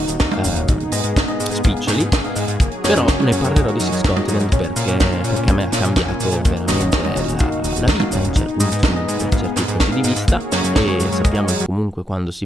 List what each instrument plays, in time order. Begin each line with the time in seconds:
Already playing: analog synth pad A#3 D#4 F#4, analog synth lead D#4
0.08 analog synth bass D#1, closed hi-hat, cabasa
0.20 analog synth bass D#2, kick, snare, closed hi-hat, cabasa
0.31 tine electric piano D#3 A#3 D#4 F#4 F5, closed hi-hat, high tom
0.44 analog synth bass D#1, analog synth lead C#4, open hi-hat, cabasa
0.56 analog synth bass D#1, closed hi-hat, cabasa
0.68 analog synth bass G#1, analog synth pad B3 G#4, analog synth lead D#4, kick, closed hi-hat, cabasa
0.80 closed hi-hat
0.92 analog synth bass G#2, tine electric piano G#2 B3 D#4 G#4 D#5, analog synth lead B3, open hi-hat, cabasa
1.04 analog synth bass G#2, closed hi-hat, cabasa
1.16 analog synth bass G#1, kick, snare, closed hi-hat, cabasa
1.28 tine electric piano G#2 B3 D#4 G#4 D#5, closed hi-hat
1.40 analog synth bass G#2, open hi-hat, cabasa
1.51 analog synth bass G#2, closed hi-hat, cabasa
1.64 analog synth bass G#1, tine electric piano G#2 B3 D#4 G#4 F5, kick, closed hi-hat, cabasa
1.76 closed hi-hat
1.87 analog synth bass G#2, snare, open hi-hat, cabasa
2.00 analog synth bass G#2, closed hi-hat, cabasa
2.12 analog synth bass G#1, kick, snare, closed hi-hat, cabasa
2.24 tine electric piano G#2 B3 D#4 G#4 F5, closed hi-hat
2.36 analog synth bass G#2, analog synth lead G#3, open hi-hat, cabasa
2.48 analog synth bass G#2, closed hi-hat, cabasa
2.60 analog synth bass F#1, analog synth pad F#3 F#4 A#4 C#5, analog synth lead A#3, kick, closed hi-hat, cabasa
2.72 closed hi-hat
2.84 analog synth bass F#2, tine electric piano A#3 F#4 G#4 C#5, analog synth lead C#4, snare, open hi-hat, cabasa
2.96 analog synth bass F#2, closed hi-hat, cabasa
3.08 analog synth bass F#1, kick, snare, closed hi-hat, cabasa
3.20 tine electric piano A#3 F#4 G#4 C#5, closed hi-hat, high tom
3.32 analog synth bass F#2, open hi-hat, cabasa
3.44 analog synth bass F#2, closed hi-hat, cabasa
3.56 analog synth bass F#1, tine electric piano A#3 F#4 G#4 D#5, analog synth lead D#4, kick, closed hi-hat, cabasa
3.68 closed hi-hat
3.80 analog synth bass F#2, open hi-hat, cabasa
3.92 analog synth bass F#2, closed hi-hat, cabasa
4.04 analog synth bass F#1, kick, snare, closed hi-hat, cabasa
4.16 tine electric piano A#3 F#4 G#4 D#5, closed hi-hat, high tom
4.28 analog synth bass F#2, analog synth lead D#4, open hi-hat, cabasa
4.40 analog synth bass F#2, closed hi-hat, cabasa
4.52 analog synth bass A#1, analog synth pad A#3 C#4 F4, analog synth lead C#4, kick, closed hi-hat, cabasa
4.64 closed hi-hat
4.76 analog synth bass A#2, tine electric piano A#2 C#4 F4 A#4 F5, analog synth lead C#4, open hi-hat, cabasa
4.88 analog synth bass A#2, closed hi-hat, cabasa
5.00 analog synth bass A#1, kick, snare, closed hi-hat, cabasa
5.12 tine electric piano A#2 C#4 F4 A#4 F5, closed hi-hat
5.24 analog synth bass A#2, open hi-hat, cabasa
5.36 analog synth bass A#2, closed hi-hat, cabasa
5.48 analog synth bass A#1, tine electric piano A#2 C#4 F4 A#4 G#5, kick, closed hi-hat, cabasa
5.60 closed hi-hat
5.72 analog synth bass A#2, snare, open hi-hat, cabasa
5.84 analog synth bass A#2, closed hi-hat, cabasa
5.96 analog synth bass A#1, kick, snare, closed hi-hat, cabasa
6.08 tine electric piano A#2 C#4 F4 A#4 G#5, closed hi-hat
6.20 analog synth bass A#2, analog synth lead G#3, open hi-hat, cabasa
6.32 analog synth bass A#2, closed hi-hat, cabasa
6.44 analog synth bass D#2, analog synth lead A#3, analog synth pad D#4 F#4, kick, closed hi-hat, cabasa
6.57 closed hi-hat
6.68 analog synth bass D#1, tine electric piano D#3 A#3 D#4 F#4 D#5, analog synth lead C#4, snare, open hi-hat, cabasa
6.80 analog synth bass D#1, closed hi-hat, cabasa
6.92 analog synth bass D#2, kick, snare, closed hi-hat, cabasa
7.04 tine electric piano D#3 A#3 D#4 F#4 D#5, closed hi-hat, high tom
7.16 analog synth bass D#1, open hi-hat, cabasa
7.28 analog synth bass D#1, closed hi-hat, cabasa
7.39 analog synth bass D#2, tine electric piano D#3 A#3 D#4 F#4 F5, analog synth lead D#4, kick, closed hi-hat, cabasa
7.52 closed hi-hat
7.64 analog synth bass D#1, open hi-hat, cabasa
7.76 analog synth bass D#1, closed hi-hat, cabasa
7.88 analog synth bass D#2, kick, snare, closed hi-hat, cabasa
8.00 tine electric piano D#3 A#3 D#4 F#4 F5, closed hi-hat, high tom
8.12 analog synth bass D#1, analog synth lead C#4, open hi-hat, cabasa
8.24 analog synth bass D#1, closed hi-hat, cabasa
8.36 analog synth bass G#1, analog synth pad B3 G#4, analog synth lead D#4, kick, closed hi-hat, cabasa
8.48 closed hi-hat
8.60 analog synth bass G#2, tine electric piano G#2 B3 D#4 G#4 D#5, analog synth lead B3, open hi-hat, cabasa
8.72 analog synth bass G#2, closed hi-hat, cabasa
8.83 analog synth bass G#1, kick, snare, closed hi-hat, cabasa
8.96 tine electric piano G#2 B3 D#4 G#4 D#5, closed hi-hat
9.08 analog synth bass G#2, open hi-hat, cabasa
9.19 analog synth bass G#2, closed hi-hat, cabasa
9.32 analog synth bass G#1, tine electric piano G#2 B3 D#4 G#4 F5, kick, closed hi-hat, cabasa
9.44 closed hi-hat
9.56 analog synth bass G#2, snare, open hi-hat, cabasa
9.68 analog synth bass G#2, closed hi-hat, cabasa
9.80 analog synth bass G#1, kick, snare, closed hi-hat, cabasa
9.92 tine electric piano G#2 B3 D#4 G#4 F5, closed hi-hat
10.04 analog synth bass G#2, analog synth lead G#3, open hi-hat, cabasa
10.16 analog synth bass G#2, closed hi-hat, cabasa
10.28 analog synth bass F#1, analog synth pad F#3 F#4 G#4 A#4 C#5, analog synth lead A#3, kick, closed hi-hat, cabasa
10.40 closed hi-hat
10.52 analog synth bass F#2, tine electric piano A#3 F#4 G#4 C#5, analog synth lead C#4, snare, open hi-hat, cabasa
10.64 analog synth bass F#2, closed hi-hat, cabasa
10.76 analog synth bass F#1, kick, snare, closed hi-hat, cabasa
10.88 tine electric piano A#3 F#4 G#4 C#5, closed hi-hat, high tom
11.00 analog synth bass F#2, analog synth lead G#3, open hi-hat, cabasa
11.12 analog synth bass F#2, closed hi-hat, cabasa
11.24 analog synth bass F#1, tine electric piano A#3 F#4 G#4 D#5, kick, closed hi-hat, cabasa
11.36 closed hi-hat
11.48 analog synth bass F#2, open hi-hat, cabasa
11.60 analog synth bass F#2, closed hi-hat, cabasa